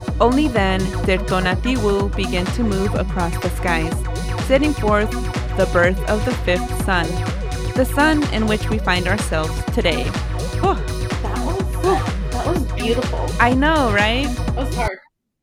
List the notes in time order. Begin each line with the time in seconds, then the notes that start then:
Already playing: F#4 B4 D#5
0.07 G#2, kick, tambourine
0.21 G#2
0.32 G#1 B3, open hi-hat, tambourine
0.45 G#2, tambourine
0.55 B2, kick, tambourine
0.69 G#2
0.79 G#1 G#3, open hi-hat, tambourine
0.93 G#1 G#2, tambourine
1.04 G#3, kick, tambourine
1.17 G#3
1.28 G#1 C#3, open hi-hat, tambourine
1.41 D#3, tambourine
1.51 A#2, kick, tambourine
1.65 G#3
1.75 G#1 G#2, open hi-hat, tambourine
1.89 G#3, tambourine
1.99 G#2, kick, closed hi-hat, tambourine
2.13 G#2, closed hi-hat
2.24 G#1 B3, open hi-hat, tambourine
2.28 F#5
2.37 G#2, clap, tambourine
2.48 B2, kick, clap, closed hi-hat
2.61 G#2
2.72 G#1 G#3, open hi-hat, tambourine
2.85 G#1 G#2, closed hi-hat, tambourine
2.96 G#3, kick, closed hi-hat, tambourine
3.09 A#2, closed hi-hat
3.19 G#1 F#2, open hi-hat, tambourine
3.33 G#2, closed hi-hat, tambourine
3.43 G#2, kick, clap, closed hi-hat
3.57 G#2, closed hi-hat
3.67 G#1 B3, open hi-hat, tambourine
3.81 G#2, tambourine
3.92 B2, kick, closed hi-hat, tambourine
4.05 G#2, closed hi-hat
4.16 G#1 G#3, open hi-hat, tambourine
4.29 G#2, tambourine
4.40 G#3, kick, clap, closed hi-hat
4.53 A#2
4.64 G#1 F#2, open hi-hat, tambourine
4.77 G#1 G#2, closed hi-hat, tambourine
4.88 G#2, kick, closed hi-hat, tambourine
5.01 G#2, closed hi-hat
5.11 G#1 B3, open hi-hat, tambourine
5.25 G#2, closed hi-hat, tambourine
5.36 B2, kick, clap, closed hi-hat
5.49 G#2, closed hi-hat
5.60 G#1 G#3, open hi-hat, tambourine
5.73 G#2, closed hi-hat, tambourine
5.84 G#3, kick, closed hi-hat, tambourine
5.97 A#2, closed hi-hat
6.07 G#1 F#2, open hi-hat, tambourine
6.21 G#2, clap, tambourine
6.32 G#2, kick, clap, closed hi-hat
6.45 G#2
6.56 G#1 B3, open hi-hat, tambourine
6.69 G#1 G#2, closed hi-hat, tambourine
6.79 B2, kick, closed hi-hat, tambourine
6.93 G#2, closed hi-hat
7.04 G#1 G#3, open hi-hat, tambourine
7.16 G#2, closed hi-hat, tambourine
7.27 G#3, kick, clap, closed hi-hat, tambourine
7.41 A#2, closed hi-hat
7.51 G#1 F#2, open hi-hat, tambourine
7.65 G#2, tambourine
7.76 G#2, kick, closed hi-hat, tambourine
7.89 G#2, closed hi-hat
7.99 G#1 B3, open hi-hat, tambourine
8.13 G#2, closed hi-hat, tambourine
8.23 B2, kick, clap, closed hi-hat
8.37 G#2, clap, closed hi-hat
8.47 G#1 G#3, open hi-hat, tambourine
8.60 G#1 G#2, closed hi-hat, tambourine
8.71 G#3, kick, closed hi-hat, tambourine
8.85 A#2, closed hi-hat
8.95 G#1 G#2, open hi-hat, tambourine
9.09 G#2, closed hi-hat, tambourine
9.20 A#2, kick, clap, closed hi-hat
9.33 G#2, closed hi-hat
9.44 G#1 G#2, open hi-hat, tambourine
9.57 F#2, closed hi-hat, tambourine
9.68 G#2, kick, closed hi-hat, tambourine
9.81 G#2, closed hi-hat
9.91 G#1 B3, open hi-hat, tambourine
9.96 D#5
10.05 G#2, clap, tambourine
10.16 B2, kick, clap, closed hi-hat
10.29 G#2
10.39 G#1 G#3, open hi-hat, tambourine
10.52 G#1 G#2, closed hi-hat, tambourine
10.64 G#3, kick, closed hi-hat, tambourine
10.77 A#2, closed hi-hat
10.88 G#1 F#2, open hi-hat, tambourine
11.01 G#2, closed hi-hat, tambourine
11.11 G#2, kick, clap, closed hi-hat, tambourine
11.25 G#2, closed hi-hat
11.36 G#1 B3, open hi-hat, tambourine
11.49 G#2, tambourine
11.59 B2, kick, closed hi-hat, tambourine
11.73 G#2, closed hi-hat
11.84 G#1 G#3, open hi-hat, tambourine
11.97 G#2, tambourine
12.08 G#3, kick, clap, closed hi-hat, tambourine
12.21 A#2
12.32 G#1 F#2, open hi-hat, tambourine
12.45 G#1 G#2, closed hi-hat, tambourine
12.55 G#2, kick, closed hi-hat, tambourine
12.69 G#2, closed hi-hat
12.80 G#1 B3, open hi-hat, tambourine
12.93 G#2, closed hi-hat, tambourine
13.04 B2, kick, clap, closed hi-hat
13.17 G#2, closed hi-hat
13.28 G#1 G#3, open hi-hat, tambourine
13.41 G#2, closed hi-hat, tambourine
13.52 G#3, kick, closed hi-hat, tambourine
13.65 A#2, closed hi-hat
13.76 G#1 F#2, open hi-hat, tambourine
13.89 G#2, clap, tambourine
14.00 G#2, kick, clap, closed hi-hat, tambourine
14.13 G#2
14.23 G#1 B3, open hi-hat, tambourine
14.37 G#1 G#2, closed hi-hat, tambourine
14.48 B2, kick, closed hi-hat, tambourine
14.61 G#2, closed hi-hat
14.72 G#1 G#3, open hi-hat, tambourine